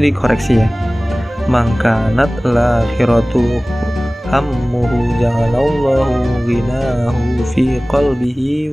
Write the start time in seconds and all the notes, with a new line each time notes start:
0.24 G1 D3 F3 A#3 D4 F4 G4 A5
0.43 G5
0.53 D3 F3 A#3 D4 G4
0.72 F5
0.80 D2 D3 F3 A#3 D4 G4 F5
1.00 D5
1.09 D3 F3 A#3 D4 G4
1.29 C5
1.37 D2 D3 G3 C4 D4 G4 D5
1.56 D5
1.66 D3 G3 C4 D4 G4 C5
1.86 C5
1.94 A1 D3 G3 C4 D4 G4
2.23 D3 G3 C4 D4 G4 A4
2.39 A#4
2.51 C2 C3 G3 A#3 D#4 G4 C5
2.81 C3 G3 A#3 D#4 G4
3.09 A#1 C3 G3 A#3 D#4 G4
3.38 C2 C3 G3 A#3 D#4 G4 D#5
3.65 D2 D3 F#3 A3 D4 F#4 A4 D5
3.95 D3 F#3 A3 D4 F#4 A4
4.23 A1 D3 F#3 A3 D4 F#4 A4 C5
4.52 D3 F#3 A3 D4 F#4 A4
4.81 A#1 D3 F3 A#3 D4 A4 A#4 F5
4.99 A5
5.10 D3 F3 A#3 D4 A4
5.29 A#5
5.37 F1 D3 F3 A#3 D4 A4
5.42 A5
5.57 A#5
5.66 D3 F3 A#3 D4 A4
5.86 F5
5.94 C2 C3 G3 C4 D#4 G4 C5 D5 D#5
6.24 C3 G3 C4 D#4 G4 D5
6.52 G1 C3 G3 C4 D#4 G4 C5 D5
6.81 C3 G3 C4 D#4 G4 A#4 D5
7.09 D2 D3 A3 C4 F#4 A4
7.37 D3 A3 C4 F#4 A4 A#4
7.54 C5
7.65 A1 D3 A3 C4 F#4 A4
7.95 D3 A3 C4 F#4 A4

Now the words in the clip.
dikoreksi ya. Mangkanat lakhiratu hammuhu ja'alallahu ghinahu fi qalbihi